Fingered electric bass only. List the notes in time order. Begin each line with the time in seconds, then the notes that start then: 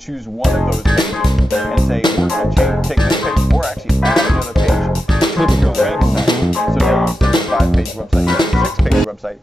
0.45 F1
0.86 G#1
1.12 muted fingered electric bass stroke
1.24 C2
1.64 muted fingered electric bass stroke
1.77 C2
2.18 F2
2.44 G#1
2.57 F1
2.98 G#1
3.24 muted fingered electric bass stroke
3.37 C2
3.77 muted fingered electric bass stroke
3.90 C2
4.30 F1
4.56 G#1
4.69 F1
5.09 G#1
5.36 muted fingered electric bass stroke
5.49 C2
5.89 muted fingered electric bass stroke
6.01 C2
6.42 F2
6.68 A1
6.80 A#1
7.21 C2
7.48 muted fingered electric bass stroke
7.60 F2
8.00 muted fingered electric bass stroke
8.13 F2
8.39 muted fingered electric bass stroke
8.53 A#1
8.79 G1
8.92 F1